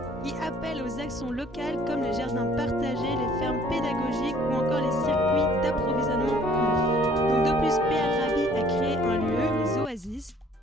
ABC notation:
X:1
M:6/8
L:1/16
Q:3/8=86
K:Bbm
V:1 name="Cornet"
d8- d2 z2 | f6 f6 | =a6 b6- | b12 |
b6 b6 | [K:Eblyd] g8- g2 z2 | f6 e6 |]
V:2 name="Trumpet"
B8- B2 z2 | B12 | c6 d6 | e6 B6 |
B6 e6- | [K:Eblyd] e6 d6- | d4 z2 c6 |]
V:3 name="French horn"
B,8- B,2 z2 | F4 A2 B4 F2 | ^F3 =F E2 D4 F2 | c4 d2 e4 c2 |
=d3 B A2 G4 B2 | [K:Eblyd] G4 A2 B4 G2 | A3 G F2 E4 G2 |]
V:4 name="Trombone"
F,8- F,2 z2 | D6 D6 | C6 B,6 | B,6 C6 |
B,6 B,6- | [K:Eblyd] B,6 D4 z2 | C6 C6 |]
V:5 name="Tuba" clef=bass
B,,,8- B,,,2 z2 | B,,,6 B,,6 | =A,,,6 B,,,6 | E,,6 G,,6 |
=D,,6 E,,6 | [K:Eblyd] E,,6 B,,,4 z2 | F,,6 A,,6 |]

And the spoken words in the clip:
qui appelle aux actions locales comme les jardins partagés, les fermes pédagogiques ou encore les circuits d'approvisionnement courts. Donc, de plus, Pierre Rabhi a créé un lieu, les oasis.